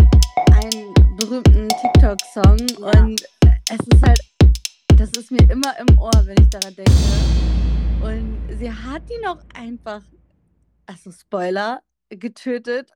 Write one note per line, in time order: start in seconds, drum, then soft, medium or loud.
0.13 kick medium
0.23 closed hi-hat medium
0.37 low woodblock medium
0.47 kick loud
0.62 closed hi-hat soft
0.72 closed hi-hat medium
0.96 kick loud
1.21 closed hi-hat medium
1.45 kick loud
1.70 closed hi-hat medium
1.70 low woodblock medium
1.85 low woodblock medium
1.95 kick loud
2.19 closed hi-hat medium
2.44 kick loud
2.59 closed hi-hat soft
2.69 closed hi-hat medium
2.93 kick loud
3.18 closed hi-hat medium
3.42 kick loud
3.67 closed hi-hat medium
3.91 kick loud
4.06 kick medium
4.16 closed hi-hat medium
4.41 kick loud
4.55 closed hi-hat soft
4.65 closed hi-hat medium
4.90 kick loud
5.14 closed hi-hat medium
5.39 kick loud
5.63 closed hi-hat medium
5.88 kick loud
6.13 kick medium
6.13 closed hi-hat medium
6.37 kick loud
6.52 closed hi-hat soft
6.62 closed hi-hat medium
6.86 kick medium
6.86 floor tom medium
6.86 crash medium
6.86 impact medium